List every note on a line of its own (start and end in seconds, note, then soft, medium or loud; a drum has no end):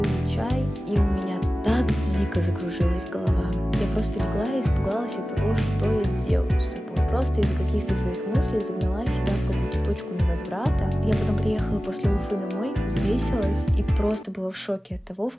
0.00 0.39 E1 medium
0.00 0.98 B3 medium
0.00 0.99 D4 medium
0.00 0.97 E4 medium
0.00 0.98 G4 medium
0.04 snare loud
0.04 closed hi-hat medium
0.04 tambourine soft
0.30 closed hi-hat soft
0.50 0.67 G1 medium
0.50 closed hi-hat medium
0.50 tambourine medium
0.76 closed hi-hat soft
0.76 tambourine soft
0.95 1.13 D2 medium
0.95 3.21 A3 medium
0.95 3.22 C#4 medium
0.95 3.22 E4 medium
0.95 3.23 F#4 loud
0.95 muted clean electric guitar stroke loud
0.95 kick loud
0.95 closed hi-hat medium
0.95 tambourine soft
1.21 muted clean electric guitar stroke soft
1.21 closed hi-hat soft
1.42 kick medium
1.42 closed hi-hat medium
1.42 tambourine medium
1.67 2.24 D2 medium
1.67 1.88 E4 medium
1.67 1.89 F#4 medium
1.67 1.89 C#5 loud
1.67 snare soft
1.67 closed hi-hat soft
1.67 tambourine soft
1.89 snare loud
1.89 closed hi-hat medium
1.89 tambourine soft
2.14 2.47 E4 medium
2.14 2.48 F#4 medium
2.14 2.48 B4 medium
2.14 closed hi-hat soft
2.35 2.52 F#2 medium
2.35 closed hi-hat medium
2.35 tambourine medium
2.60 closed hi-hat soft
2.60 tambourine soft
2.80 3.06 E4 medium
2.80 3.06 F#4 medium
2.80 3.07 C#5 medium
2.80 kick loud
2.80 closed hi-hat medium
2.80 tambourine soft
3.06 closed hi-hat soft
3.26 4.08 A1 medium
3.26 4.14 A3 medium
3.26 4.14 C#4 medium
3.26 4.14 E4 medium
3.26 4.15 F#4 medium
3.26 muted clean electric guitar stroke soft
3.26 kick loud
3.26 closed hi-hat medium
3.26 tambourine medium
3.53 closed hi-hat soft
3.53 tambourine soft
3.73 snare loud
3.73 closed hi-hat medium
3.73 tambourine soft
3.99 closed hi-hat soft
4.19 4.36 A1 medium
4.19 4.60 A3 medium
4.19 4.61 C#4 medium
4.19 4.61 E4 medium
4.19 4.61 F#4 medium
4.19 closed hi-hat medium
4.19 tambourine medium
4.45 closed hi-hat soft
4.45 tambourine soft
4.64 4.82 G1 medium
4.64 6.91 A3 medium
4.64 6.91 B3 medium
4.64 6.92 D4 medium
4.64 6.92 F#5 loud
4.64 muted clean electric guitar stroke loud
4.64 kick loud
4.64 closed hi-hat medium
4.64 tambourine soft
4.90 muted clean electric guitar stroke soft
4.90 closed hi-hat soft
5.12 closed hi-hat medium
5.12 tambourine medium
5.37 5.93 G1 medium
5.37 5.58 F#4 medium
5.37 5.58 G4 medium
5.37 5.58 B4 loud
5.37 closed hi-hat soft
5.37 tambourine soft
5.58 snare loud
5.58 closed hi-hat medium
5.58 tambourine soft
5.83 6.17 F#4 medium
5.83 6.17 G4 medium
5.83 6.17 B4 medium
5.83 closed hi-hat soft
6.04 6.21 B1 medium
6.04 closed hi-hat medium
6.04 tambourine medium
6.29 kick loud
6.29 closed hi-hat soft
6.29 tambourine soft
6.50 6.75 F#4 medium
6.50 6.76 G4 medium
6.50 6.76 B4 medium
6.50 kick loud
6.50 closed hi-hat medium
6.50 tambourine soft
6.76 closed hi-hat soft
6.96 7.78 D2 medium
6.96 7.22 A3 medium
6.96 7.22 B3 medium
6.96 7.23 D4 medium
6.96 7.23 F#4 medium
6.96 muted clean electric guitar stroke soft
6.96 kick medium
6.96 closed hi-hat medium
6.96 tambourine medium
7.22 closed hi-hat soft
7.22 tambourine soft
7.43 snare loud
7.43 closed hi-hat medium
7.43 tambourine soft
7.68 closed hi-hat soft
7.88 8.06 B1 medium
7.88 8.45 D4 medium
7.88 8.45 A4 medium
7.88 8.45 B4 loud
7.88 closed hi-hat medium
7.88 tambourine medium
8.14 closed hi-hat soft
8.14 tambourine soft
8.34 8.52 B1 medium
8.34 10.60 A3 medium
8.34 10.61 D4 medium
8.34 10.61 F#4 loud
8.34 10.60 C#5 medium
8.34 kick loud
8.34 closed hi-hat medium
8.34 tambourine soft
8.60 muted clean electric guitar stroke soft
8.60 closed hi-hat soft
8.81 kick medium
8.81 closed hi-hat medium
8.81 tambourine medium
9.06 9.62 B1 medium
9.06 9.27 D4 medium
9.06 9.27 A4 medium
9.06 9.28 B4 loud
9.06 snare soft
9.06 closed hi-hat soft
9.06 tambourine soft
9.27 snare loud
9.27 closed hi-hat medium
9.27 tambourine soft
9.52 9.86 D4 medium
9.52 9.86 A4 medium
9.52 9.86 B4 medium
9.52 closed hi-hat soft
9.73 9.90 D2 medium
9.73 closed hi-hat medium
9.73 tambourine medium
9.99 closed hi-hat soft
9.99 tambourine soft
10.19 10.45 D4 medium
10.19 10.45 A4 medium
10.19 10.45 B4 medium
10.19 kick loud
10.19 closed hi-hat medium
10.19 tambourine soft
10.45 closed hi-hat soft
10.65 11.47 F#1 medium
10.65 10.91 A3 medium
10.65 10.92 C#4 medium
10.65 10.92 D4 medium
10.65 10.92 F#4 medium
10.65 muted clean electric guitar stroke soft
10.65 kick loud
10.65 closed hi-hat medium
10.65 tambourine medium
10.92 closed hi-hat soft
10.92 tambourine soft
11.12 snare loud
11.12 closed hi-hat medium
11.12 tambourine soft
11.38 closed hi-hat soft
11.58 11.75 A1 medium
11.58 closed hi-hat medium
11.58 tambourine medium
11.84 closed hi-hat soft
11.84 tambourine soft
12.03 12.21 A1 medium
12.03 14.23 B3 medium
12.03 14.23 D4 medium
12.03 14.23 E4 medium
12.03 14.23 G4 loud
12.03 muted clean electric guitar stroke loud
12.03 kick loud
12.03 closed hi-hat medium
12.03 tambourine soft
12.29 muted clean electric guitar stroke soft
12.29 closed hi-hat soft
12.50 closed hi-hat medium
12.50 tambourine medium
12.75 13.32 A1 medium
12.75 12.96 D4 medium
12.75 12.96 G4 medium
12.75 12.97 B4 medium
12.75 closed hi-hat soft
12.75 tambourine soft
12.97 snare loud
12.97 closed hi-hat medium
12.97 tambourine soft
13.21 13.55 D4 medium
13.21 13.55 G4 medium
13.21 13.56 A4 medium
13.21 closed hi-hat soft
13.43 13.60 D2 medium
13.43 closed hi-hat medium
13.43 tambourine medium
13.68 kick loud
13.68 closed hi-hat soft
13.68 tambourine soft
13.88 14.14 D4 medium
13.88 14.14 G4 medium
13.88 14.14 A4 medium
13.88 kick loud
13.88 closed hi-hat medium
13.88 tambourine soft
14.14 closed hi-hat soft